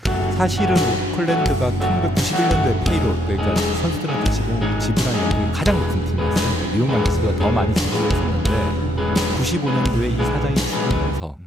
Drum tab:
HH |o---o---o---o---|o---o---o---o---|o---o---o---o---|o---o---o---o---|
SD |----o-------oo--|----o-------o---|----o-------oo--|----o-------o---|
BD |o-------o-----o-|o-------o-----o-|o-------o-----o-|o-------o-----o-|